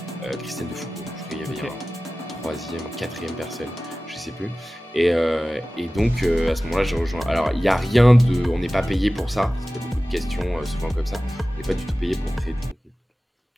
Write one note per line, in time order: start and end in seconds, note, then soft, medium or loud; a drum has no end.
0.00 5.95 E3 medium
0.00 5.94 A3 medium
0.00 5.94 F#4 medium
0.00 5.94 D5 medium
0.08 0.16 E3 medium
0.08 closed hi-hat medium
0.08 mid tom medium
0.08 shaker medium
0.22 0.32 B2 medium
0.22 shaker soft
0.33 0.68 D4 medium
0.33 0.46 D4 medium
0.33 0.68 E4 medium
0.33 0.68 F#4 medium
0.33 open hi-hat medium
0.33 mid tom medium
0.47 0.57 E3 medium
0.47 closed hi-hat soft
0.47 shaker medium
0.57 mid tom medium
0.57 shaker medium
0.71 0.79 D4 medium
0.71 0.79 E4 medium
0.71 0.79 A4 medium
0.71 shaker soft
0.82 0.95 F#3 medium
0.82 mid tom medium
0.82 open hi-hat medium
0.82 mid tom medium
0.96 1.05 E3 medium
0.96 closed hi-hat soft
0.96 shaker medium
1.07 1.14 E3 medium
1.07 closed hi-hat medium
1.07 mid tom medium
1.07 shaker medium
1.21 1.30 B2 medium
1.21 shaker soft
1.31 1.66 D4 medium
1.31 1.45 D4 medium
1.31 1.66 E4 medium
1.31 1.66 F#4 medium
1.31 open hi-hat medium
1.31 mid tom medium
1.45 1.55 E3 medium
1.45 closed hi-hat soft
1.45 mid tom medium
1.45 shaker medium
1.56 closed hi-hat medium
1.56 mid tom medium
1.56 shaker medium
1.69 1.77 D4 medium
1.69 1.77 E4 medium
1.69 1.77 A4 medium
1.69 shaker soft
1.80 1.93 F#3 loud
1.80 open hi-hat medium
1.80 mid tom medium
1.87 closed hi-hat medium
1.94 2.03 E3 medium
1.94 closed hi-hat soft
1.94 shaker medium
2.05 2.13 E3 medium
2.05 closed hi-hat medium
2.05 mid tom medium
2.05 shaker medium
2.19 2.29 B2 medium
2.19 mid tom medium
2.19 shaker soft
2.29 2.52 D4 medium
2.29 2.43 D4 medium
2.29 2.52 E4 medium
2.29 2.52 F#4 medium
2.29 open hi-hat medium
2.29 mid tom medium
2.43 2.53 E3 medium
2.43 closed hi-hat soft
2.43 mid tom medium
2.43 shaker medium
2.54 2.62 E3 medium
2.54 mid tom medium
2.54 shaker medium
2.68 2.78 B2 medium
2.68 mid tom medium
2.68 shaker soft
2.79 3.02 D4 medium
2.79 2.92 D4 medium
2.79 3.02 E4 medium
2.79 3.02 F#4 medium
2.79 open hi-hat medium
2.79 mid tom medium
2.92 3.02 E3 medium
2.92 closed hi-hat soft
2.92 mid tom medium
2.92 shaker medium
3.04 3.11 E3 medium
3.04 closed hi-hat medium
3.04 mid tom medium
3.04 shaker medium
3.17 3.27 B2 medium
3.17 mid tom medium
3.17 shaker soft
3.28 3.51 D4 medium
3.28 3.41 D4 medium
3.28 3.51 E4 medium
3.28 3.51 F#4 medium
3.28 open hi-hat medium
3.28 mid tom loud
3.42 3.51 E3 medium
3.42 closed hi-hat soft
3.42 mid tom medium
3.42 shaker medium
3.53 3.60 E3 medium
3.53 closed hi-hat medium
3.53 mid tom loud
3.53 shaker medium
3.67 3.76 B2 medium
3.67 mid tom medium
3.67 shaker soft
3.77 4.00 D4 medium
3.77 3.91 D4 medium
3.77 4.00 E4 medium
3.77 4.00 F#4 medium
3.77 open hi-hat medium
3.77 mid tom loud
3.84 closed hi-hat medium
3.91 4.00 E3 medium
3.91 closed hi-hat soft
3.91 mid tom medium
3.91 shaker medium
5.64 high tom medium
5.74 mid tom medium
5.88 mid tom medium
5.98 6.94 E1 loud
5.98 12.71 D3 medium
5.98 6.11 E3 medium
5.98 12.71 B3 medium
5.98 9.88 E4 medium
5.98 12.71 G4 medium
5.98 kick loud
5.98 closed hi-hat medium
5.98 downlifter medium
5.98 shaker soft
6.13 6.18 A3 medium
6.23 6.36 G3 medium
6.23 open hi-hat medium
6.23 shaker medium
6.37 closed hi-hat soft
6.37 shaker soft
6.47 kick loud
6.47 cross-stick loud
6.47 mid tom medium
6.47 shaker soft
6.62 6.71 D3 loud
6.72 6.85 G3 medium
6.72 open hi-hat medium
6.72 shaker medium
6.87 closed hi-hat soft
6.87 shaker soft
6.97 7.18 G1 loud
6.97 kick loud
6.97 closed hi-hat medium
6.97 shaker soft
7.21 7.33 B1 loud
7.21 7.34 G3 medium
7.21 cross-stick medium
7.21 open hi-hat loud
7.21 shaker loud
7.36 closed hi-hat soft
7.36 shaker medium
7.46 7.59 B2 medium
7.46 kick loud
7.46 cross-stick loud
7.46 closed hi-hat medium
7.46 mid tom medium
7.46 shaker soft
7.71 7.83 E1 medium
7.71 7.83 B3 medium
7.71 open hi-hat medium
7.71 shaker medium
7.78 closed hi-hat medium
7.85 closed hi-hat soft
7.85 shaker medium
7.95 8.91 E1 loud
7.95 8.08 G3 medium
7.95 kick loud
7.95 closed hi-hat medium
7.95 shaker soft
8.20 open hi-hat loud
8.20 shaker loud
8.34 8.43 E3 medium
8.34 closed hi-hat soft
8.34 shaker medium
8.44 8.57 B2 medium
8.44 kick loud
8.44 cross-stick loud
8.44 mid tom medium
8.44 shaker soft
8.69 mid tom medium
8.69 open hi-hat medium
8.69 shaker loud
8.83 8.92 E4 loud
8.83 closed hi-hat soft
8.83 shaker medium
8.94 kick loud
8.94 closed hi-hat medium
8.94 shaker soft
9.18 9.30 A1 medium
9.18 kick medium
9.18 cross-stick medium
9.18 open hi-hat loud
9.18 shaker loud
9.32 closed hi-hat soft
9.32 mid tom medium
9.32 shaker medium
9.43 9.55 B3 medium
9.43 kick loud
9.43 cross-stick loud
9.43 closed hi-hat medium
9.43 shaker soft
9.57 9.67 B2 medium
9.67 open hi-hat medium
9.67 shaker medium
9.74 closed hi-hat medium
9.81 9.91 B3 medium
9.81 closed hi-hat soft
9.81 shaker medium
9.91 10.88 E1 loud
9.91 10.05 E3 medium
9.91 12.71 D4 medium
9.91 kick loud
9.91 closed hi-hat medium
9.91 shaker soft
10.06 10.12 A3 medium
10.17 10.29 G3 medium
10.17 open hi-hat medium
10.17 shaker loud
10.31 closed hi-hat soft
10.31 shaker medium
10.41 kick loud
10.41 cross-stick loud
10.41 mid tom medium
10.41 shaker soft
10.55 10.65 D3 loud
10.66 10.78 G3 medium
10.66 open hi-hat medium
10.66 shaker medium
10.80 closed hi-hat soft
10.80 shaker medium
10.90 11.12 G1 medium
10.90 kick loud
10.90 closed hi-hat medium
10.90 shaker soft
11.15 11.27 B1 loud
11.15 11.28 G3 medium
11.15 cross-stick medium
11.15 open hi-hat loud
11.15 shaker loud
11.29 closed hi-hat soft
11.29 shaker medium
11.39 11.52 B2 medium
11.39 kick loud
11.39 cross-stick loud
11.39 closed hi-hat medium
11.39 mid tom medium
11.39 shaker soft
11.63 11.76 E1 medium
11.63 11.77 B3 medium
11.63 open hi-hat medium
11.63 shaker medium
11.71 closed hi-hat medium
11.78 closed hi-hat soft
11.78 shaker medium
11.88 12.71 E1 loud
11.88 12.01 G3 medium
11.88 kick loud
11.88 closed hi-hat medium
11.88 shaker soft
12.13 open hi-hat medium
12.13 shaker loud
12.27 12.37 E3 medium
12.27 closed hi-hat soft
12.27 shaker soft
12.38 12.50 B2 medium
12.38 kick loud
12.38 cross-stick loud
12.38 mid tom medium
12.38 shaker soft
12.62 mid tom medium
12.62 open hi-hat medium
12.62 shaker medium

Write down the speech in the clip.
Christelle Defoucault. Je crois qu'il y avait un troisième, quatrième personne, je sais plus. Et, euh, et donc, euh, à ce moment-là, j'ai rejoint. Alors, il n'y a rien de. On n'est pas payé pour ça. Il y a beaucoup de questions euh, souvent comme ça. On n'est pas du tout payé pour créer du contenu.